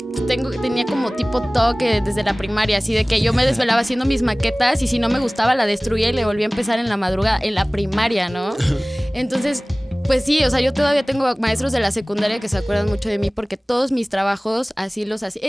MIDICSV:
0, 0, Header, 1, 6, 480
1, 0, Start_track
1, 0, Key_signature, -5, "minor"
1, 0, Tempo, 705882
1, 114, Time_signature, 4, 2, 24, 8
1, 9039, End_track
2, 0, Start_track
2, 0, Title_t, "Flugelhorn"
2, 0, Program_c, 0, 56
2, 382, Note_on_c, 0, 68, 91
2, 523, Note_on_c, 0, 69, 92
2, 533, Note_off_c, 0, 68, 0
2, 612, Note_on_c, 0, 71, 105
2, 622, Note_off_c, 0, 69, 0
2, 756, Note_on_c, 0, 75, 106
2, 766, Note_off_c, 0, 71, 0
2, 994, Note_on_c, 0, 68, 91
2, 1005, Note_off_c, 0, 75, 0
2, 1089, Note_on_c, 0, 69, 94
2, 1099, Note_off_c, 0, 68, 0
2, 1561, Note_off_c, 0, 69, 0
2, 9039, End_track
3, 0, Start_track
3, 0, Title_t, "Vibraphone"
3, 0, Program_c, 1, 11
3, 0, Note_on_c, 1, 58, 89
3, 0, Note_on_c, 1, 61, 82
3, 0, Note_on_c, 1, 65, 86
3, 0, Note_on_c, 1, 66, 84
3, 0, Note_on_c, 1, 70, 104
3, 96, Note_off_c, 1, 65, 0
3, 97, Note_on_c, 1, 59, 89
3, 100, Note_off_c, 1, 66, 0
3, 100, Note_on_c, 1, 63, 80
3, 104, Note_off_c, 1, 61, 0
3, 104, Note_on_c, 1, 65, 87
3, 105, Note_off_c, 1, 58, 0
3, 108, Note_on_c, 1, 69, 98
3, 109, Note_on_c, 1, 66, 78
3, 110, Note_off_c, 1, 70, 0
3, 785, Note_off_c, 1, 59, 0
3, 786, Note_off_c, 1, 63, 0
3, 789, Note_off_c, 1, 65, 0
3, 790, Note_off_c, 1, 69, 0
3, 791, Note_off_c, 1, 66, 0
3, 824, Note_on_c, 1, 59, 61
3, 825, Note_on_c, 1, 63, 56
3, 827, Note_on_c, 1, 65, 58
3, 832, Note_on_c, 1, 66, 57
3, 832, Note_on_c, 1, 80, 72
3, 1509, Note_off_c, 1, 59, 0
3, 1509, Note_off_c, 1, 63, 0
3, 1510, Note_off_c, 1, 65, 0
3, 1513, Note_off_c, 1, 66, 0
3, 1513, Note_off_c, 1, 80, 0
3, 2758, Note_on_c, 1, 68, 86
3, 2898, Note_on_c, 1, 70, 84
3, 2899, Note_off_c, 1, 68, 0
3, 2942, Note_off_c, 1, 70, 0
3, 2992, Note_on_c, 1, 73, 99
3, 3954, Note_on_c, 1, 68, 77
3, 3982, Note_off_c, 1, 73, 0
3, 4407, Note_off_c, 1, 68, 0
3, 5648, Note_on_c, 1, 68, 69
3, 5779, Note_on_c, 1, 70, 76
3, 5784, Note_off_c, 1, 68, 0
3, 5879, Note_off_c, 1, 70, 0
3, 5882, Note_on_c, 1, 72, 95
3, 6829, Note_on_c, 1, 73, 89
3, 6867, Note_off_c, 1, 72, 0
3, 7284, Note_off_c, 1, 73, 0
3, 8511, Note_on_c, 1, 70, 76
3, 8735, Note_off_c, 1, 70, 0
3, 8750, Note_on_c, 1, 72, 82
3, 8975, Note_off_c, 1, 72, 0
3, 9004, Note_on_c, 1, 73, 90
3, 9039, Note_off_c, 1, 73, 0
3, 9039, End_track
4, 0, Start_track
4, 0, Title_t, "Fretless electric bass"
4, 0, Program_c, 2, 35
4, 115, Note_on_c, 2, 35, 99
4, 419, Note_off_c, 2, 35, 0
4, 975, Note_on_c, 2, 37, 87
4, 1055, Note_off_c, 2, 37, 0
4, 1314, Note_on_c, 2, 35, 90
4, 1506, Note_off_c, 2, 35, 0
4, 1557, Note_on_c, 2, 32, 89
4, 1748, Note_off_c, 2, 32, 0
4, 1795, Note_on_c, 2, 33, 89
4, 1987, Note_off_c, 2, 33, 0
4, 2034, Note_on_c, 2, 34, 107
4, 2338, Note_off_c, 2, 34, 0
4, 2894, Note_on_c, 2, 36, 86
4, 2974, Note_off_c, 2, 36, 0
4, 3231, Note_on_c, 2, 34, 83
4, 3536, Note_off_c, 2, 34, 0
4, 3952, Note_on_c, 2, 29, 92
4, 4257, Note_off_c, 2, 29, 0
4, 4815, Note_on_c, 2, 32, 87
4, 4895, Note_off_c, 2, 32, 0
4, 4915, Note_on_c, 2, 34, 97
4, 5026, Note_off_c, 2, 34, 0
4, 5152, Note_on_c, 2, 38, 84
4, 5457, Note_off_c, 2, 38, 0
4, 5876, Note_on_c, 2, 39, 92
4, 6179, Note_off_c, 2, 39, 0
4, 6738, Note_on_c, 2, 41, 79
4, 6817, Note_off_c, 2, 41, 0
4, 7071, Note_on_c, 2, 39, 88
4, 7376, Note_off_c, 2, 39, 0
4, 7798, Note_on_c, 2, 39, 111
4, 8100, Note_off_c, 2, 39, 0
4, 8652, Note_on_c, 2, 41, 78
4, 8733, Note_off_c, 2, 41, 0
4, 8992, Note_on_c, 2, 39, 77
4, 9039, Note_off_c, 2, 39, 0
4, 9039, End_track
5, 0, Start_track
5, 0, Title_t, "Muted fretless electric bass strokes"
5, 1215, Note_on_c, 9, 29, 45
5, 1283, Note_off_c, 9, 29, 0
5, 3135, Note_on_c, 9, 29, 42
5, 3203, Note_off_c, 9, 29, 0
5, 5053, Note_on_c, 9, 29, 43
5, 5121, Note_off_c, 9, 29, 0
5, 6975, Note_on_c, 9, 29, 43
5, 7043, Note_off_c, 9, 29, 0
5, 9039, End_track
6, 0, Start_track
6, 0, Title_t, "Drums"
6, 0, Note_on_c, 9, 82, 52
6, 65, Note_off_c, 9, 82, 0
6, 98, Note_on_c, 9, 82, 58
6, 108, Note_on_c, 9, 42, 83
6, 166, Note_off_c, 9, 82, 0
6, 176, Note_off_c, 9, 42, 0
6, 241, Note_on_c, 9, 82, 48
6, 309, Note_off_c, 9, 82, 0
6, 348, Note_on_c, 9, 82, 52
6, 355, Note_on_c, 9, 42, 69
6, 416, Note_off_c, 9, 82, 0
6, 423, Note_off_c, 9, 42, 0
6, 488, Note_on_c, 9, 63, 60
6, 488, Note_on_c, 9, 82, 45
6, 556, Note_off_c, 9, 63, 0
6, 556, Note_off_c, 9, 82, 0
6, 592, Note_on_c, 9, 42, 93
6, 593, Note_on_c, 9, 82, 66
6, 600, Note_on_c, 9, 38, 118
6, 660, Note_off_c, 9, 42, 0
6, 661, Note_off_c, 9, 82, 0
6, 668, Note_off_c, 9, 38, 0
6, 736, Note_on_c, 9, 82, 45
6, 804, Note_off_c, 9, 82, 0
6, 830, Note_on_c, 9, 64, 66
6, 830, Note_on_c, 9, 82, 49
6, 833, Note_on_c, 9, 36, 94
6, 833, Note_on_c, 9, 46, 66
6, 898, Note_off_c, 9, 64, 0
6, 898, Note_off_c, 9, 82, 0
6, 901, Note_off_c, 9, 36, 0
6, 901, Note_off_c, 9, 46, 0
6, 970, Note_on_c, 9, 82, 43
6, 1038, Note_off_c, 9, 82, 0
6, 1072, Note_on_c, 9, 63, 39
6, 1072, Note_on_c, 9, 64, 56
6, 1072, Note_on_c, 9, 82, 57
6, 1073, Note_on_c, 9, 36, 105
6, 1073, Note_on_c, 9, 42, 90
6, 1140, Note_off_c, 9, 63, 0
6, 1140, Note_off_c, 9, 64, 0
6, 1140, Note_off_c, 9, 82, 0
6, 1141, Note_off_c, 9, 36, 0
6, 1141, Note_off_c, 9, 42, 0
6, 1215, Note_on_c, 9, 63, 62
6, 1215, Note_on_c, 9, 82, 42
6, 1283, Note_off_c, 9, 63, 0
6, 1283, Note_off_c, 9, 82, 0
6, 1310, Note_on_c, 9, 36, 95
6, 1313, Note_on_c, 9, 42, 70
6, 1314, Note_on_c, 9, 82, 49
6, 1378, Note_off_c, 9, 36, 0
6, 1381, Note_off_c, 9, 42, 0
6, 1382, Note_off_c, 9, 82, 0
6, 1455, Note_on_c, 9, 63, 70
6, 1455, Note_on_c, 9, 82, 53
6, 1523, Note_off_c, 9, 63, 0
6, 1523, Note_off_c, 9, 82, 0
6, 1553, Note_on_c, 9, 42, 86
6, 1558, Note_on_c, 9, 82, 66
6, 1562, Note_on_c, 9, 38, 123
6, 1621, Note_off_c, 9, 42, 0
6, 1626, Note_off_c, 9, 82, 0
6, 1630, Note_off_c, 9, 38, 0
6, 1694, Note_on_c, 9, 82, 46
6, 1762, Note_off_c, 9, 82, 0
6, 1795, Note_on_c, 9, 42, 65
6, 1797, Note_on_c, 9, 63, 52
6, 1797, Note_on_c, 9, 64, 72
6, 1797, Note_on_c, 9, 82, 51
6, 1863, Note_off_c, 9, 42, 0
6, 1865, Note_off_c, 9, 63, 0
6, 1865, Note_off_c, 9, 64, 0
6, 1865, Note_off_c, 9, 82, 0
6, 1932, Note_on_c, 9, 82, 54
6, 2000, Note_off_c, 9, 82, 0
6, 2029, Note_on_c, 9, 82, 56
6, 2031, Note_on_c, 9, 42, 72
6, 2032, Note_on_c, 9, 36, 108
6, 2097, Note_off_c, 9, 82, 0
6, 2099, Note_off_c, 9, 42, 0
6, 2100, Note_off_c, 9, 36, 0
6, 2168, Note_on_c, 9, 82, 44
6, 2236, Note_off_c, 9, 82, 0
6, 2271, Note_on_c, 9, 36, 102
6, 2273, Note_on_c, 9, 82, 48
6, 2277, Note_on_c, 9, 42, 66
6, 2339, Note_off_c, 9, 36, 0
6, 2341, Note_off_c, 9, 82, 0
6, 2345, Note_off_c, 9, 42, 0
6, 2410, Note_on_c, 9, 63, 60
6, 2410, Note_on_c, 9, 82, 41
6, 2478, Note_off_c, 9, 63, 0
6, 2478, Note_off_c, 9, 82, 0
6, 2507, Note_on_c, 9, 82, 59
6, 2510, Note_on_c, 9, 42, 94
6, 2518, Note_on_c, 9, 38, 112
6, 2575, Note_off_c, 9, 82, 0
6, 2578, Note_off_c, 9, 42, 0
6, 2586, Note_off_c, 9, 38, 0
6, 2644, Note_on_c, 9, 82, 41
6, 2712, Note_off_c, 9, 82, 0
6, 2742, Note_on_c, 9, 64, 64
6, 2742, Note_on_c, 9, 82, 44
6, 2753, Note_on_c, 9, 36, 87
6, 2753, Note_on_c, 9, 42, 86
6, 2810, Note_off_c, 9, 64, 0
6, 2810, Note_off_c, 9, 82, 0
6, 2821, Note_off_c, 9, 36, 0
6, 2821, Note_off_c, 9, 42, 0
6, 2877, Note_on_c, 9, 82, 40
6, 2945, Note_off_c, 9, 82, 0
6, 2981, Note_on_c, 9, 63, 39
6, 2981, Note_on_c, 9, 64, 55
6, 2981, Note_on_c, 9, 82, 54
6, 2993, Note_on_c, 9, 36, 96
6, 2993, Note_on_c, 9, 42, 90
6, 3049, Note_off_c, 9, 63, 0
6, 3049, Note_off_c, 9, 64, 0
6, 3049, Note_off_c, 9, 82, 0
6, 3061, Note_off_c, 9, 36, 0
6, 3061, Note_off_c, 9, 42, 0
6, 3120, Note_on_c, 9, 82, 43
6, 3188, Note_off_c, 9, 82, 0
6, 3223, Note_on_c, 9, 82, 45
6, 3230, Note_on_c, 9, 36, 86
6, 3233, Note_on_c, 9, 42, 64
6, 3291, Note_off_c, 9, 82, 0
6, 3298, Note_off_c, 9, 36, 0
6, 3301, Note_off_c, 9, 42, 0
6, 3362, Note_on_c, 9, 63, 70
6, 3362, Note_on_c, 9, 82, 47
6, 3430, Note_off_c, 9, 63, 0
6, 3430, Note_off_c, 9, 82, 0
6, 3463, Note_on_c, 9, 82, 63
6, 3469, Note_on_c, 9, 42, 89
6, 3477, Note_on_c, 9, 38, 114
6, 3531, Note_off_c, 9, 82, 0
6, 3537, Note_off_c, 9, 42, 0
6, 3545, Note_off_c, 9, 38, 0
6, 3605, Note_on_c, 9, 82, 45
6, 3673, Note_off_c, 9, 82, 0
6, 3702, Note_on_c, 9, 64, 66
6, 3702, Note_on_c, 9, 82, 47
6, 3707, Note_on_c, 9, 42, 65
6, 3770, Note_off_c, 9, 64, 0
6, 3770, Note_off_c, 9, 82, 0
6, 3775, Note_off_c, 9, 42, 0
6, 3843, Note_on_c, 9, 82, 50
6, 3911, Note_off_c, 9, 82, 0
6, 3937, Note_on_c, 9, 82, 55
6, 3946, Note_on_c, 9, 42, 77
6, 4005, Note_off_c, 9, 82, 0
6, 4014, Note_off_c, 9, 42, 0
6, 4084, Note_on_c, 9, 82, 48
6, 4152, Note_off_c, 9, 82, 0
6, 4185, Note_on_c, 9, 82, 49
6, 4193, Note_on_c, 9, 42, 68
6, 4253, Note_off_c, 9, 82, 0
6, 4261, Note_off_c, 9, 42, 0
6, 4325, Note_on_c, 9, 63, 57
6, 4325, Note_on_c, 9, 82, 41
6, 4393, Note_off_c, 9, 63, 0
6, 4393, Note_off_c, 9, 82, 0
6, 4427, Note_on_c, 9, 42, 97
6, 4432, Note_on_c, 9, 82, 58
6, 4435, Note_on_c, 9, 38, 110
6, 4495, Note_off_c, 9, 42, 0
6, 4500, Note_off_c, 9, 82, 0
6, 4503, Note_off_c, 9, 38, 0
6, 4568, Note_on_c, 9, 82, 42
6, 4636, Note_off_c, 9, 82, 0
6, 4665, Note_on_c, 9, 64, 70
6, 4665, Note_on_c, 9, 82, 49
6, 4671, Note_on_c, 9, 42, 93
6, 4733, Note_off_c, 9, 64, 0
6, 4733, Note_off_c, 9, 82, 0
6, 4739, Note_off_c, 9, 42, 0
6, 4806, Note_on_c, 9, 82, 43
6, 4874, Note_off_c, 9, 82, 0
6, 4905, Note_on_c, 9, 63, 42
6, 4905, Note_on_c, 9, 64, 58
6, 4905, Note_on_c, 9, 82, 56
6, 4910, Note_on_c, 9, 42, 90
6, 4912, Note_on_c, 9, 36, 98
6, 4973, Note_off_c, 9, 63, 0
6, 4973, Note_off_c, 9, 64, 0
6, 4973, Note_off_c, 9, 82, 0
6, 4978, Note_off_c, 9, 42, 0
6, 4980, Note_off_c, 9, 36, 0
6, 5042, Note_on_c, 9, 82, 41
6, 5110, Note_off_c, 9, 82, 0
6, 5150, Note_on_c, 9, 82, 47
6, 5151, Note_on_c, 9, 36, 88
6, 5155, Note_on_c, 9, 42, 68
6, 5218, Note_off_c, 9, 82, 0
6, 5219, Note_off_c, 9, 36, 0
6, 5223, Note_off_c, 9, 42, 0
6, 5294, Note_on_c, 9, 63, 67
6, 5294, Note_on_c, 9, 82, 47
6, 5362, Note_off_c, 9, 63, 0
6, 5362, Note_off_c, 9, 82, 0
6, 5387, Note_on_c, 9, 42, 95
6, 5395, Note_on_c, 9, 38, 112
6, 5395, Note_on_c, 9, 82, 64
6, 5455, Note_off_c, 9, 42, 0
6, 5463, Note_off_c, 9, 38, 0
6, 5463, Note_off_c, 9, 82, 0
6, 5538, Note_on_c, 9, 82, 45
6, 5606, Note_off_c, 9, 82, 0
6, 5630, Note_on_c, 9, 42, 64
6, 5635, Note_on_c, 9, 64, 66
6, 5635, Note_on_c, 9, 82, 49
6, 5698, Note_off_c, 9, 42, 0
6, 5703, Note_off_c, 9, 64, 0
6, 5703, Note_off_c, 9, 82, 0
6, 5773, Note_on_c, 9, 82, 52
6, 5841, Note_off_c, 9, 82, 0
6, 5870, Note_on_c, 9, 42, 74
6, 5872, Note_on_c, 9, 36, 111
6, 5874, Note_on_c, 9, 82, 54
6, 5938, Note_off_c, 9, 42, 0
6, 5940, Note_off_c, 9, 36, 0
6, 5942, Note_off_c, 9, 82, 0
6, 6015, Note_on_c, 9, 82, 46
6, 6083, Note_off_c, 9, 82, 0
6, 6111, Note_on_c, 9, 36, 97
6, 6115, Note_on_c, 9, 42, 68
6, 6120, Note_on_c, 9, 82, 51
6, 6179, Note_off_c, 9, 36, 0
6, 6183, Note_off_c, 9, 42, 0
6, 6188, Note_off_c, 9, 82, 0
6, 6251, Note_on_c, 9, 63, 60
6, 6251, Note_on_c, 9, 82, 40
6, 6319, Note_off_c, 9, 63, 0
6, 6319, Note_off_c, 9, 82, 0
6, 6350, Note_on_c, 9, 42, 97
6, 6356, Note_on_c, 9, 82, 63
6, 6358, Note_on_c, 9, 38, 119
6, 6418, Note_off_c, 9, 42, 0
6, 6424, Note_off_c, 9, 82, 0
6, 6426, Note_off_c, 9, 38, 0
6, 6490, Note_on_c, 9, 82, 42
6, 6558, Note_off_c, 9, 82, 0
6, 6590, Note_on_c, 9, 64, 67
6, 6590, Note_on_c, 9, 82, 49
6, 6592, Note_on_c, 9, 42, 87
6, 6593, Note_on_c, 9, 36, 90
6, 6658, Note_off_c, 9, 64, 0
6, 6658, Note_off_c, 9, 82, 0
6, 6660, Note_off_c, 9, 42, 0
6, 6661, Note_off_c, 9, 36, 0
6, 6733, Note_on_c, 9, 82, 40
6, 6801, Note_off_c, 9, 82, 0
6, 6833, Note_on_c, 9, 36, 98
6, 6833, Note_on_c, 9, 63, 41
6, 6833, Note_on_c, 9, 64, 56
6, 6833, Note_on_c, 9, 82, 55
6, 6834, Note_on_c, 9, 42, 94
6, 6901, Note_off_c, 9, 36, 0
6, 6901, Note_off_c, 9, 63, 0
6, 6901, Note_off_c, 9, 64, 0
6, 6901, Note_off_c, 9, 82, 0
6, 6902, Note_off_c, 9, 42, 0
6, 6971, Note_on_c, 9, 82, 44
6, 7039, Note_off_c, 9, 82, 0
6, 7070, Note_on_c, 9, 36, 84
6, 7074, Note_on_c, 9, 42, 63
6, 7079, Note_on_c, 9, 82, 47
6, 7138, Note_off_c, 9, 36, 0
6, 7142, Note_off_c, 9, 42, 0
6, 7147, Note_off_c, 9, 82, 0
6, 7217, Note_on_c, 9, 63, 68
6, 7217, Note_on_c, 9, 82, 47
6, 7285, Note_off_c, 9, 63, 0
6, 7285, Note_off_c, 9, 82, 0
6, 7312, Note_on_c, 9, 42, 87
6, 7316, Note_on_c, 9, 82, 66
6, 7320, Note_on_c, 9, 38, 115
6, 7380, Note_off_c, 9, 42, 0
6, 7384, Note_off_c, 9, 82, 0
6, 7388, Note_off_c, 9, 38, 0
6, 7456, Note_on_c, 9, 82, 45
6, 7524, Note_off_c, 9, 82, 0
6, 7555, Note_on_c, 9, 64, 66
6, 7555, Note_on_c, 9, 82, 48
6, 7557, Note_on_c, 9, 42, 61
6, 7623, Note_off_c, 9, 64, 0
6, 7623, Note_off_c, 9, 82, 0
6, 7625, Note_off_c, 9, 42, 0
6, 7690, Note_on_c, 9, 82, 48
6, 7758, Note_off_c, 9, 82, 0
6, 7792, Note_on_c, 9, 82, 57
6, 7796, Note_on_c, 9, 42, 76
6, 7860, Note_off_c, 9, 82, 0
6, 7864, Note_off_c, 9, 42, 0
6, 7932, Note_on_c, 9, 82, 48
6, 8000, Note_off_c, 9, 82, 0
6, 8030, Note_on_c, 9, 82, 50
6, 8039, Note_on_c, 9, 42, 69
6, 8098, Note_off_c, 9, 82, 0
6, 8107, Note_off_c, 9, 42, 0
6, 8168, Note_on_c, 9, 63, 61
6, 8168, Note_on_c, 9, 82, 41
6, 8236, Note_off_c, 9, 63, 0
6, 8236, Note_off_c, 9, 82, 0
6, 8277, Note_on_c, 9, 42, 98
6, 8277, Note_on_c, 9, 82, 63
6, 8285, Note_on_c, 9, 38, 109
6, 8345, Note_off_c, 9, 42, 0
6, 8345, Note_off_c, 9, 82, 0
6, 8353, Note_off_c, 9, 38, 0
6, 8417, Note_on_c, 9, 82, 43
6, 8485, Note_off_c, 9, 82, 0
6, 8514, Note_on_c, 9, 64, 68
6, 8514, Note_on_c, 9, 82, 47
6, 8516, Note_on_c, 9, 36, 90
6, 8518, Note_on_c, 9, 46, 68
6, 8582, Note_off_c, 9, 64, 0
6, 8582, Note_off_c, 9, 82, 0
6, 8584, Note_off_c, 9, 36, 0
6, 8586, Note_off_c, 9, 46, 0
6, 8649, Note_on_c, 9, 82, 41
6, 8717, Note_off_c, 9, 82, 0
6, 8752, Note_on_c, 9, 63, 41
6, 8752, Note_on_c, 9, 64, 57
6, 8752, Note_on_c, 9, 82, 61
6, 8754, Note_on_c, 9, 36, 101
6, 8756, Note_on_c, 9, 42, 85
6, 8820, Note_off_c, 9, 63, 0
6, 8820, Note_off_c, 9, 64, 0
6, 8820, Note_off_c, 9, 82, 0
6, 8822, Note_off_c, 9, 36, 0
6, 8824, Note_off_c, 9, 42, 0
6, 8892, Note_on_c, 9, 82, 43
6, 8960, Note_off_c, 9, 82, 0
6, 8990, Note_on_c, 9, 82, 46
6, 8992, Note_on_c, 9, 36, 92
6, 8998, Note_on_c, 9, 42, 69
6, 9039, Note_off_c, 9, 36, 0
6, 9039, Note_off_c, 9, 42, 0
6, 9039, Note_off_c, 9, 82, 0
6, 9039, End_track
0, 0, End_of_file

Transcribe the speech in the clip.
tengo, tenía como tipo toque desde la primaria, así de que yo me desvelaba haciendo mis maquetas y si no me gustaba la destruía y le volvía a empezar en la madrugada, en la primaria, ¿no? Entonces, pues sí, o sea, yo todavía tengo maestros de la secundaria que se acuerdan mucho de mí porque todos mis trabajos así los hacía.